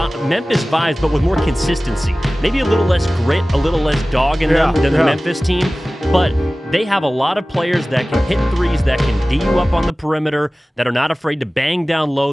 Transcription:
Already playing: A#2 G#3 F4 C#5
0.11 ride
0.53 snare, open hi-hat
0.79 snare
0.96 G#1, ride
1.19 kick
1.36 F1 F3 D#4 G4 G#4 A#4, kick, ride
1.63 snare
1.80 ride
2.03 kick
2.23 snare, ride
2.46 ride
2.63 F2 F3 D#4 G4 G#4, ride
2.67 A#4
2.88 kick
3.08 ride
3.31 ride
3.49 F1, kick, ride
3.75 snare
3.92 snare, ride
4.17 snare
4.34 ride
4.57 ride
4.74 D#3 C#4, kick, ride
4.78 G4
5.01 snare
5.18 ride
5.41 kick
5.61 snare, ride
5.85 snare
6.01 D#2 D#3 C#4, ride
6.05 G4
6.26 kick
7.54 snare
7.73 snare
7.97 snare
8.12 A#1 A#2 G#3 C#4, kick, ride
8.16 C5
8.39 snare
8.56 ride
8.80 kick
8.98 snare, ride
9.22 ride
9.39 F1 A#2 G#3 C#4 C5, ride
9.64 kick
9.83 ride

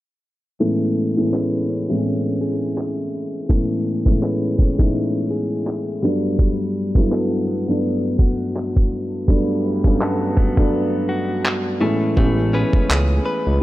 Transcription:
0.60 A2 E3 G#3 A3 B3 C#4
1.17 A2 E3 G#3 B3 C#4
1.33 C#4 G#4 B4, clap
1.69 C#4
1.89 A2 E3 G#3 B3 C4
1.98 C#4
2.41 G#4
2.78 clap
3.49 A2 E3 G#3 A3 B3 C#4, kick
4.06 A2 E3 G#3 B3 C#4, kick
4.22 C#4 G#4 B4, clap
4.58 C#4, kick
4.78 A2 E3 G#3 B3 D#4, kick
5.31 G#4
5.67 clap
6.02 G2 F#3 G3 A3 B3 D4
6.39 G3, kick
6.95 G2 F#3 A3 B3 E4, kick
7.11 B3 F#4 A4, clap
7.47 B3
7.68 G2 F#3 A3 B3 D4
8.19 F#4, kick
8.56 clap
8.76 kick
9.27 G2 F#3 G3 A3 B3 D4, kick
9.84 G2 F#3 A3 B3 C#4, kick
10.00 B3 F#4 A4, clap
10.37 B3, kick
10.57 G2 F#3 A3 B3 D4, kick
11.09 F#4
11.45 clap
11.80 A2 E3 G#3 A3 B3 C#4
12.16 A1 E3 G#3 A3 B3 C#4, kick
12.53 C#4 G#4 B4
12.73 kick
12.89 C#2 G#4, clap
13.26 B4
13.47 C#2

